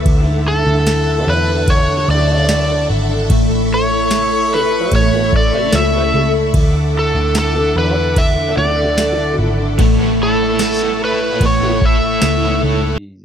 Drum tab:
RD |x-x-x-x-|x-x-x-x-|x-x-x-x-|x-x-x-x-|
TB |--x---x-|--x---x-|--x---x-|--x---x-|
SD |--o---o-|--o---o-|--o---o-|--o---o-|
BD |o---o---|o---oo--|o---o---|o---oo--|